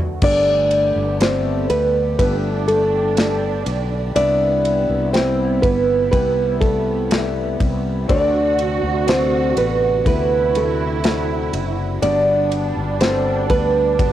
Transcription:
Already playing: fretless electric bass D2, analog synth pad D3 A3 F#4, grand piano A3 D4 F#4 B4 C5
0.22 fretless electric bass G1, grand piano G2 B3 D4 G4 A4 D5, analog synth pad D3 A3 G4, cello section B3, nylon-string guitar D4 D5, kick, crash
0.71 ride
0.96 fretless electric bass G1
1.20 grand piano A3 D4 G4 A4 D5, nylon-string guitar C4 C5, snare, ride
1.70 fretless electric bass D2, nylon-string guitar B3 B4, ride
2.18 fretless electric bass G1, grand piano B3 D4 G4 A4 B4, nylon-string guitar B3 B4, cello section D4, kick, ride
2.68 nylon-string guitar A3 A4, ride
3.16 grand piano B3 D4 G4 A4 D5, snare, ride
3.66 fretless electric bass B1, ride
4.15 fretless electric bass C2, grand piano C3 B3 E4 G4 B4 E5, analog synth pad C3 G3 E4, cello section B3, nylon-string guitar D4 D5, ride
4.65 ride
4.89 fretless electric bass C2
5.13 grand piano G3 E4 G4 G5, nylon-string guitar C4 C5, snare, ride
5.62 fretless electric bass G1, nylon-string guitar B3 B4, kick, ride
6.12 fretless electric bass C2, grand piano C3 E4 G4 B4 G5, nylon-string guitar B3 B4, kick, ride
6.61 nylon-string guitar A3 A4, kick, ride
7.10 grand piano C3 E4 G4 B4 D5, snare, ride
7.17 grand piano E5
7.60 fretless electric bass C2, kick, ride
8.08 fretless electric bass D2, analog synth pad C3 D3 F#4, grand piano D3 C4 D4 F#4 A4 D5, nylon-string guitar D4 D5, cello section F#4, kick, ride
8.59 ride
8.83 fretless electric bass D2
9.06 grand piano C3 D4 F#4 A4 D5, nylon-string guitar C4 C5, snare, ride
9.57 fretless electric bass A1, nylon-string guitar B3 B4, ride
10.05 fretless electric bass D2, grand piano C3 D4 F#4 A4 E5, nylon-string guitar B3 B4, cello section E4, kick, ride
10.55 nylon-string guitar A3 A4, ride
11.04 grand piano C4 D4 F#4 A4 C5, snare, ride
11.53 fretless electric bass F#1, ride
12.02 fretless electric bass G1, grand piano G2 B3 D4 F#4 G4 D5, analog synth pad G3 D4, cello section D4, nylon-string guitar D4 D5, ride
12.51 ride
12.77 fretless electric bass G1
13.01 grand piano G3 D4 F#4 G4 A4, nylon-string guitar C4 C5, snare, ride
13.50 fretless electric bass D2, nylon-string guitar B3 B4, kick, ride
13.99 fretless electric bass G1, grand piano B3 D4 F#4 G4 B4, kick, ride

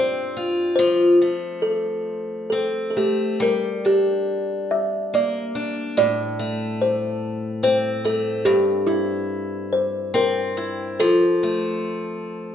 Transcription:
Already playing: steel-string acoustic guitar G2 C4 F4, kalimba C5
0.37 steel-string acoustic guitar F4
0.76 steel-string acoustic guitar F3, kalimba C5
1.21 steel-string acoustic guitar A3
1.62 kalimba A4
2.50 steel-string acoustic guitar C4, kalimba A4
2.90 kalimba A4
2.97 steel-string acoustic guitar A3, kalimba G4
3.40 steel-string acoustic guitar G3, kalimba A#4
3.85 steel-string acoustic guitar D4, kalimba G4
4.71 kalimba E5
5.14 steel-string acoustic guitar A#3, kalimba D5
5.55 steel-string acoustic guitar D4
5.97 steel-string acoustic guitar A2, kalimba D5
6.39 steel-string acoustic guitar A3
6.82 kalimba C5
7.63 steel-string acoustic guitar C4, kalimba C5
8.04 steel-string acoustic guitar A3, kalimba A4
8.45 steel-string acoustic guitar G2, kalimba G4
8.87 kalimba E4, steel-string acoustic guitar E4
9.73 kalimba C5
10.14 steel-string acoustic guitar C4, kalimba A#4
10.57 steel-string acoustic guitar E4
11.00 steel-string acoustic guitar F3, kalimba A4
11.43 steel-string acoustic guitar A3

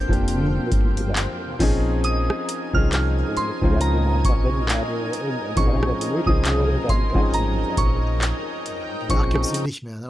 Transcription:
Already playing: grand piano F3 A#3 C4 D4 G4 A4, analog synth pad C4 C5 F5 G5, synth bell G6
0.08 fingered electric bass F1, grand piano F3 A#3 C4 D4 G4, kick
0.13 closed hi-hat
0.28 closed hi-hat
0.72 fingered electric bass G1, kick, closed hi-hat
0.97 closed hi-hat
1.16 clap, closed hi-hat
1.59 fingered electric bass A#1, grand piano F3 C4 C#4 D#4 G#4, analog synth pad D#4 A#4 D#5 G#5, kick, open hi-hat
2.04 synth bell D#6, closed hi-hat
2.30 cross-stick
2.49 closed hi-hat
2.73 fingered electric bass C2, grand piano F3 C4 C#4 D#4 G#4, synth bell F6, kick
2.92 clap, closed hi-hat
3.37 synth bell C6, muted fingered electric bass stroke, closed hi-hat
3.61 fingered electric bass C#2, grand piano F3 C4 C#4 D#4 F4, kick
3.81 synth bell A#5, closed hi-hat
4.25 fingered electric bass A#1, synth bell C#6, kick, closed hi-hat
4.69 clap, closed hi-hat
5.13 closed hi-hat
5.56 fingered electric bass A#1, grand piano F3 C4 C#4 D#4 G#4, synth bell C#6, kick, closed hi-hat
5.83 cross-stick
6.01 closed hi-hat
6.26 fingered electric bass C2, grand piano F3 C4 C#4 D#4 G#4, synth bell D#6, kick
6.45 clap, closed hi-hat
6.89 synth bell C6, muted fingered electric bass stroke, kick, closed hi-hat
7.14 fingered electric bass G#1, grand piano F3 C4 C#4 D#4 G#4, kick
7.34 synth bell A#5, closed hi-hat
7.77 fingered electric bass A#1, synth bell C#6, kick, closed hi-hat
8.22 clap, closed hi-hat
8.65 analog synth pad G5, closed hi-hat
9.09 fingered electric bass A#1, grand piano F3 C4 C#4 D#4 G#4, synth bell C#6, kick, closed hi-hat
9.35 cross-stick
9.54 closed hi-hat

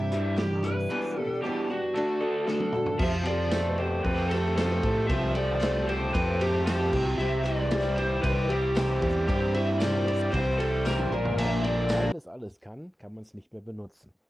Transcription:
Already playing: fingered electric bass G2, twelve-string acoustic guitar C3 G3 D4 E4 G4, lead electric guitar E5
0.11 overdriven electric guitar C3 E3 G3, twelve-string acoustic guitar D4 E4 G4, closed hi-hat
0.36 overdriven electric guitar C3 E3, twelve-string acoustic guitar G3 D4 E4 G4, lead electric guitar G4, snare, closed hi-hat
0.63 overdriven electric guitar C3 E3, twelve-string acoustic guitar D4 E4 G4, lead electric guitar B4, closed hi-hat
0.90 overdriven electric guitar E2 B2 E3, twelve-string acoustic guitar E3 G3 B3 D4 G4
1.16 overdriven electric guitar E2 B2, twelve-string acoustic guitar B3 D4 G4, lead electric guitar A4
1.42 overdriven electric guitar E2 B2 E3, twelve-string acoustic guitar G3 B3, lead electric guitar G4
1.46 twelve-string acoustic guitar D4 G4
1.68 overdriven electric guitar E2 B2, twelve-string acoustic guitar B3 D4 G4, lead electric guitar F#4
1.94 overdriven electric guitar D3 A3 D4, twelve-string acoustic guitar D3 A3 D4 F#4 A4
2.21 overdriven electric guitar D3 A3 D4, twelve-string acoustic guitar D4 F#4 A4, lead electric guitar A4
2.46 overdriven electric guitar D3 A3, twelve-string acoustic guitar A3 D4 F#4 A4, lead electric guitar A4, snare
2.60 high tom
2.72 overdriven electric guitar D3 A3, twelve-string acoustic guitar F#4 A4, mid tom
2.77 twelve-string acoustic guitar D4
2.86 floor tom
2.99 fingered electric bass F2, overdriven electric guitar F3, twelve-string acoustic guitar F3 C4 G4 A4, lead electric guitar E5, kick, crash
3.25 overdriven electric guitar F3, twelve-string acoustic guitar C4 G4 A4, lead electric guitar D5, ride
3.51 twelve-string acoustic guitar F3 C4 G4 A4, overdriven electric guitar A3, snare, ride, tambourine
3.78 overdriven electric guitar G4, twelve-string acoustic guitar G4 A4, lead electric guitar C5, ride
3.82 twelve-string acoustic guitar C4
4.04 fingered electric bass F2, twelve-string acoustic guitar F3 C4 G4 A4, overdriven electric guitar C4, lead electric guitar B4, kick, ride
4.29 overdriven electric guitar A3, lead electric guitar A4, twelve-string acoustic guitar A4, ride
4.33 twelve-string acoustic guitar C4 G4
4.56 overdriven electric guitar F3, twelve-string acoustic guitar F3 C4 G4 A4, lead electric guitar A4, snare, ride, tambourine
4.83 fingered electric bass A2, overdriven electric guitar A3, twelve-string acoustic guitar C4 G4 A4, kick, ride
5.07 fingered electric bass C2, twelve-string acoustic guitar F3 C4, overdriven electric guitar F3, lead electric guitar E5, kick, ride
5.11 twelve-string acoustic guitar G4 A4
5.34 overdriven electric guitar F3, twelve-string acoustic guitar C4 G4 A4, lead electric guitar D5, ride
5.60 twelve-string acoustic guitar F3 C4 G4 A4, overdriven electric guitar A3, snare, ride, tambourine
5.87 twelve-string acoustic guitar C4 G4 A4, overdriven electric guitar G4, lead electric guitar C5, ride
6.13 fingered electric bass F2, twelve-string acoustic guitar F3 C4 G4 A4, overdriven electric guitar C4, lead electric guitar B4, kick, ride
6.40 overdriven electric guitar A3, twelve-string acoustic guitar C4 G4 A4, lead electric guitar G4, ride
6.66 twelve-string acoustic guitar F3 C4 G4 A4, overdriven electric guitar F3, lead electric guitar G4, snare, ride, tambourine
6.93 fingered electric bass C2, overdriven electric guitar C3, twelve-string acoustic guitar C4 E4 G4, kick, crash
7.09 lead electric guitar F4
7.18 fingered electric bass C2, twelve-string acoustic guitar C3 G3 C4 E4 G4, overdriven electric guitar C3, lead electric guitar E5
7.43 overdriven electric guitar E3, twelve-string acoustic guitar C4 E4 G4, lead electric guitar D5, ride
7.71 twelve-string acoustic guitar C3 G3 C4 E4 G4, overdriven electric guitar G3, snare, ride, tambourine
7.97 twelve-string acoustic guitar C4 E4 G4, overdriven electric guitar G4, lead electric guitar C5, ride
8.22 fingered electric bass C2, twelve-string acoustic guitar G3 C4 E4 G4, overdriven electric guitar C4, lead electric guitar B4, kick, ride
8.49 overdriven electric guitar G3, twelve-string acoustic guitar C4 E4 G4, lead electric guitar G4, ride
8.75 twelve-string acoustic guitar C3 G3 C4 E4 G4, overdriven electric guitar E3, snare, ride, tambourine
9.02 fingered electric bass E2, overdriven electric guitar G3, twelve-string acoustic guitar C4 E4 G4, kick, ride
9.28 fingered electric bass G2, twelve-string acoustic guitar C3 G3 C4 E4 G4, overdriven electric guitar C3, lead electric guitar G4, kick, ride
9.54 overdriven electric guitar E3, twelve-string acoustic guitar C4 E4 G4, lead electric guitar E5, ride
9.79 twelve-string acoustic guitar C3 G3 C4 E4 G4, overdriven electric guitar G3, lead electric guitar D5, snare, ride, tambourine
10.06 twelve-string acoustic guitar C4 E4 G4, overdriven electric guitar G4, ride
10.32 fingered electric bass C2, twelve-string acoustic guitar G3 C4 E4 G4, overdriven electric guitar C4, lead electric guitar C5, kick, ride
10.58 overdriven electric guitar G3, twelve-string acoustic guitar C4 E4 G4, lead electric guitar A4, ride
10.85 twelve-string acoustic guitar C3 G3 C4 E4 G4, overdriven electric guitar E3, lead electric guitar A#4, snare, tambourine
10.99 high tom
11.11 fingered electric bass A#1, overdriven electric guitar A#2, twelve-string acoustic guitar F3 A#3 D4 A#4, mid tom
11.25 floor tom
11.36 fingered electric bass A#1, twelve-string acoustic guitar A#2 D3 F3 A#3, overdriven electric guitar A#2, lead electric guitar E5, ride, crash
11.40 twelve-string acoustic guitar D4 A#4
11.63 overdriven electric guitar D3, twelve-string acoustic guitar F3 A#3 D4 A#4, lead electric guitar D5, ride
11.89 twelve-string acoustic guitar A#2 D3 F3 A#3 D4 A#4, overdriven electric guitar A#3, snare, ride, tambourine

